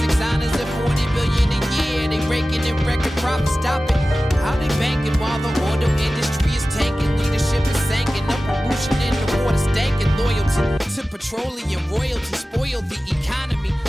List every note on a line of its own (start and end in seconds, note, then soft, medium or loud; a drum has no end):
0.00 0.56 D#2 medium
0.00 0.50 D#3 medium
0.00 0.54 D#3 medium
0.00 4.27 G3 soft
0.00 0.54 A#3 soft
0.00 0.16 D#4 medium
0.00 0.17 G4 medium
0.00 4.27 G4 soft
0.00 0.17 A#4 medium
0.00 0.54 A#4 medium
0.00 0.18 D#5 medium
0.12 kick medium
0.12 closed hi-hat soft
0.52 1.38 G1 medium
0.52 1.76 G2 medium
0.52 1.79 D3 medium
0.52 1.79 B3 medium
0.52 1.41 F4 medium
0.52 1.79 F4 medium
0.52 1.42 G4 medium
0.52 1.43 B4 medium
0.52 0.61 C#5 medium
0.52 snare medium
0.52 clap medium
0.52 closed hi-hat medium
0.62 1.46 D5 medium
0.96 closed hi-hat soft
1.38 1.77 C2 medium
1.38 kick medium
1.38 closed hi-hat soft
1.78 3.01 D#3 medium
1.78 4.28 D#3 medium
1.78 6.77 C4 soft
1.78 2.67 D#4 medium
1.78 2.68 G4 medium
1.78 4.28 C5 medium
1.78 2.68 C5 medium
1.78 2.69 D#5 medium
1.78 kick loud
1.78 closed hi-hat medium
2.22 closed hi-hat soft
2.63 closed hi-hat soft
3.04 snare medium
3.04 clap medium
3.04 closed hi-hat medium
3.26 3.66 A4 soft
3.26 3.66 D5 medium
3.46 4.27 C6 medium
3.46 closed hi-hat soft
3.68 3.88 C5 soft
3.68 3.88 F#5 medium
3.88 4.28 C2 medium
3.88 4.09 D5 soft
3.88 4.09 G5 medium
3.88 kick medium
3.88 closed hi-hat soft
4.10 4.50 A#4 soft
4.10 4.50 D#5 medium
4.30 6.36 D2 medium
4.30 5.53 D3 medium
4.30 9.29 D3 medium
4.30 6.79 A3 medium
4.30 5.19 F#4 medium
4.30 6.79 F#4 medium
4.30 5.19 A4 medium
4.30 6.79 A4 medium
4.30 5.20 C5 medium
4.30 5.20 D5 medium
4.30 kick loud
4.30 closed hi-hat medium
4.73 closed hi-hat soft
5.14 kick medium
5.14 closed hi-hat soft
5.54 6.43 F#4 medium
5.54 6.44 A4 medium
5.54 6.45 C5 medium
5.54 snare loud
5.54 clap medium
5.54 closed hi-hat medium
5.58 6.45 D5 medium
5.98 closed hi-hat soft
6.40 6.78 F#1 medium
6.40 kick medium
6.40 closed hi-hat soft
6.80 8.86 G1 medium
6.80 8.03 G2 medium
6.80 9.30 G3 soft
6.80 9.30 A#3 soft
6.80 7.69 D4 medium
6.80 7.69 G4 medium
6.80 9.30 G4 soft
6.80 7.70 A#4 medium
6.80 9.30 A#4 medium
6.80 7.70 D5 medium
6.80 kick medium
6.80 closed hi-hat medium
7.24 closed hi-hat soft
7.65 snare soft
7.65 closed hi-hat soft
8.07 8.27 G5 soft
8.07 8.27 C6 soft
8.07 snare soft
8.07 clap medium
8.28 8.48 A#5 medium
8.28 snare soft
8.49 8.69 D5 medium
8.49 8.68 F#5 medium
8.49 8.69 G5 medium
8.69 9.09 C5 soft
8.69 9.09 F#5 medium
8.69 snare medium
8.90 9.29 F#1 medium
8.90 9.29 G5 medium
8.90 snare medium
9.12 9.51 A4 soft
9.12 9.32 D5 medium
9.12 snare medium
9.30 10.53 G1 medium
9.30 10.53 G2 medium
9.30 10.78 D3 medium
9.30 10.78 G3 medium
9.30 10.78 A#3 soft
9.30 10.19 F4 medium
9.30 10.78 F4 medium
9.30 10.78 G4 medium
9.30 10.20 G4 medium
9.30 10.20 A#4 medium
9.30 10.21 D5 medium
10.56 10.78 D2 medium
10.56 10.78 F4 medium
10.56 10.78 G4 medium
10.56 10.78 A#4 medium
10.56 10.78 D5 medium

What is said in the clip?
Exoners at 40 billion a year. They raking in record profits. Stop it. How they banking while the oil industry is tanking? Leadership is sinking. The pollution in the water stanking. Loyalty to petroleum royalty spoil the economy.